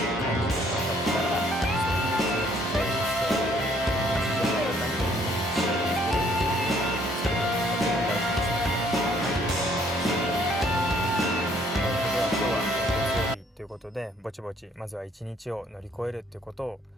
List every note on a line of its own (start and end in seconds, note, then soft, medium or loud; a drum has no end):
0.00 0.19 A#1 loud
0.00 0.20 A#2 loud
0.21 0.48 C2 medium
0.21 0.49 C3 medium
0.21 mid tom loud
0.35 floor tom medium
0.49 0.71 F1 medium
0.49 0.75 F2 medium
0.49 0.76 C3 loud
0.49 0.76 F3 loud
0.49 kick loud
0.49 crash loud
0.77 0.98 F1 medium
0.77 1.04 F2 medium
0.77 1.04 C3 medium
0.77 1.05 F3 medium
0.77 open hi-hat medium
1.05 1.27 F1 loud
1.05 1.31 F2 medium
1.05 1.31 C3 medium
1.05 1.32 F3 medium
1.05 1.46 C5 medium
1.05 1.50 F5 medium
1.05 snare loud
1.05 open hi-hat medium
1.32 1.55 F1 medium
1.32 1.59 F2 loud
1.32 1.60 C3 loud
1.32 1.60 F3 loud
1.32 open hi-hat medium
1.51 1.63 D5 medium
1.51 1.64 G5 medium
1.60 2.04 F1 medium
1.60 1.87 F2 medium
1.60 1.88 C3 medium
1.60 1.88 F3 loud
1.60 kick loud
1.60 open hi-hat medium
1.65 2.44 F5 medium
1.65 2.44 A5 loud
1.88 2.16 F2 loud
1.88 2.17 C3 loud
1.88 2.17 F3 loud
1.88 kick medium
1.88 open hi-hat medium
2.17 2.60 A#1 loud
2.17 2.44 F2 medium
2.17 2.44 C3 medium
2.17 2.45 F3 medium
2.17 snare loud
2.17 open hi-hat loud
2.45 2.72 F2 medium
2.45 2.72 C3 medium
2.45 2.73 F3 loud
2.45 open hi-hat medium
2.73 2.96 C2 medium
2.73 3.00 C3 loud
2.73 3.01 G3 loud
2.73 3.02 C4 loud
2.73 3.55 C5 loud
2.73 3.59 E5 loud
2.73 kick loud
2.73 open hi-hat medium
3.01 3.23 C2 loud
3.01 3.28 C3 medium
3.01 3.28 G3 medium
3.01 3.30 C4 medium
3.01 open hi-hat medium
3.29 3.51 C2 loud
3.29 3.56 C3 medium
3.29 3.57 G3 medium
3.29 3.58 C4 medium
3.29 snare loud
3.29 open hi-hat medium
3.58 3.79 C2 loud
3.58 3.84 C3 loud
3.58 3.84 G3 loud
3.58 3.85 C4 loud
3.58 4.16 E5 medium
3.58 open hi-hat medium
3.62 4.13 C5 loud
3.85 4.29 C2 loud
3.85 4.13 C3 medium
3.85 4.13 G3 medium
3.85 4.14 C4 loud
3.85 kick loud
3.85 open hi-hat medium
4.14 4.41 C3 medium
4.14 4.42 G3 loud
4.14 4.42 C4 loud
4.14 4.68 C5 medium
4.14 4.68 E5 loud
4.14 kick medium
4.14 open hi-hat medium
4.42 4.64 C2 medium
4.42 4.68 C3 medium
4.42 4.69 G3 loud
4.42 4.70 C4 medium
4.42 snare loud
4.42 open hi-hat medium
4.70 4.93 E2 medium
4.70 4.96 C3 medium
4.70 4.97 G3 medium
4.70 4.98 C4 loud
4.70 open hi-hat medium
4.97 5.21 F1 loud
4.97 5.26 F2 loud
4.97 5.26 C3 loud
4.97 5.27 F3 loud
4.97 kick loud
4.97 open hi-hat medium
5.27 5.49 F1 medium
5.27 5.53 F2 medium
5.27 5.53 C3 medium
5.27 5.55 F3 loud
5.27 open hi-hat medium
5.54 5.77 F1 medium
5.54 5.81 F2 medium
5.54 5.82 C3 medium
5.54 5.83 F3 loud
5.54 5.95 C5 medium
5.54 6.00 F5 medium
5.54 snare loud
5.54 open hi-hat medium
5.83 6.05 F1 medium
5.83 6.11 F2 loud
5.83 6.11 C3 loud
5.83 6.13 F3 loud
5.83 open hi-hat medium
5.96 6.13 D5 medium
5.96 6.11 G5 loud
6.11 6.54 F1 loud
6.11 6.38 F2 medium
6.11 6.39 C3 medium
6.11 6.40 F3 medium
6.11 6.97 F5 medium
6.11 6.96 A5 loud
6.11 kick loud
6.11 open hi-hat loud
6.40 6.66 F2 loud
6.40 6.67 C3 loud
6.40 6.68 F3 loud
6.40 kick loud
6.40 open hi-hat medium
6.67 7.10 C2 loud
6.67 6.93 F2 medium
6.67 6.94 C3 medium
6.67 6.95 F3 medium
6.67 snare loud
6.67 open hi-hat loud
6.94 7.22 F2 medium
6.94 7.22 C3 medium
6.94 7.23 F3 loud
6.94 open hi-hat medium
7.23 7.46 A#1 medium
7.23 7.50 A#2 loud
7.23 7.52 F3 loud
7.23 7.51 A#3 loud
7.23 8.08 F5 loud
7.23 kick loud
7.23 open hi-hat medium
7.27 8.06 A#4 medium
7.51 7.73 A#1 medium
7.51 7.79 A#2 medium
7.51 7.80 F3 medium
7.51 7.80 A#3 loud
7.51 open hi-hat medium
7.80 8.02 A#1 loud
7.80 8.07 A#2 medium
7.80 8.09 F3 medium
7.80 8.08 A#3 medium
7.80 snare loud
7.80 open hi-hat medium
8.08 8.30 A#1 medium
8.08 8.35 A#2 loud
8.08 8.36 F3 loud
8.08 8.36 A#3 loud
8.08 8.62 A#4 loud
8.08 8.65 F5 loud
8.08 open hi-hat medium
8.36 8.79 A#1 medium
8.36 8.63 A#2 medium
8.36 8.64 F3 medium
8.36 8.65 A#3 loud
8.36 kick loud
8.36 open hi-hat medium
8.64 8.93 A#2 loud
8.64 8.93 F3 loud
8.64 8.93 A#3 loud
8.64 9.17 A#4 medium
8.64 9.18 F5 medium
8.64 kick medium
8.64 open hi-hat medium
8.93 9.15 A#1 loud
8.93 9.20 A#2 medium
8.93 9.20 F3 medium
8.93 9.21 A#3 medium
8.93 snare loud
8.93 open hi-hat medium
9.21 9.43 A#1 medium
9.21 9.48 A#2 medium
9.21 9.48 F3 loud
9.21 9.48 A#3 medium
9.21 snare medium
9.36 kick loud
9.49 9.71 F1 medium
9.49 9.76 F2 medium
9.49 9.76 C3 loud
9.49 9.77 F3 loud
9.49 kick loud
9.49 crash loud
9.49 splash medium
9.77 9.99 F1 medium
9.77 10.05 F2 medium
9.77 10.05 C3 medium
9.77 10.06 F3 loud
9.77 open hi-hat medium
10.05 10.27 F1 medium
10.05 10.33 F2 medium
10.05 10.33 C3 medium
10.05 10.34 F3 medium
10.05 snare loud
10.05 open hi-hat medium
10.09 10.47 C5 medium
10.09 10.51 F5 medium
10.34 10.55 F1 medium
10.34 10.61 F2 loud
10.34 10.61 C3 loud
10.34 10.61 F3 loud
10.34 open hi-hat medium
10.50 10.63 D5 medium
10.50 10.63 G5 loud
10.61 11.05 F1 medium
10.61 10.89 F2 medium
10.61 10.90 C3 medium
10.61 10.90 F3 medium
10.61 11.44 A5 loud
10.61 kick loud
10.61 open hi-hat medium
10.66 11.45 F5 medium
10.90 11.16 F2 loud
10.90 11.17 C3 loud
10.90 11.18 F3 loud
10.90 kick loud
10.90 open hi-hat medium
11.18 11.61 F1 medium
11.18 11.45 F2 medium
11.18 11.45 C3 medium
11.18 11.46 F3 medium
11.18 snare loud
11.18 open hi-hat loud
11.46 11.74 F2 medium
11.46 11.73 C3 loud
11.46 11.74 F3 loud
11.46 open hi-hat medium
11.74 11.97 C2 medium
11.74 12.02 C3 loud
11.74 12.03 G3 loud
11.74 12.04 C4 loud
11.74 12.32 E5 loud
11.74 kick loud
11.74 open hi-hat medium
11.78 12.29 C5 medium
12.03 12.26 C2 medium
12.03 12.30 C3 medium
12.03 12.30 G3 loud
12.03 12.32 C4 loud
12.03 open hi-hat medium
12.18 snare soft
12.31 12.54 C2 medium
12.31 12.59 C3 medium
12.31 12.59 G3 medium
12.31 12.60 C4 medium
12.31 12.59 C5 medium
12.31 12.59 E5 loud
12.31 snare loud
12.31 open hi-hat medium
12.60 12.83 C2 medium
12.60 12.86 C3 medium
12.60 12.86 G3 loud
12.60 12.86 C4 loud
12.60 13.14 C5 loud
12.60 13.17 E5 medium
12.60 open hi-hat medium
12.87 13.31 C2 loud
12.87 13.15 C3 medium
12.87 13.15 G3 medium
12.87 13.15 C4 loud
12.87 kick loud
12.87 open hi-hat medium
13.16 13.35 C3 loud
13.16 13.35 G3 loud
13.16 13.35 C4 loud
13.16 13.35 C5 medium
13.16 13.35 E5 medium
13.16 kick medium
13.16 open hi-hat medium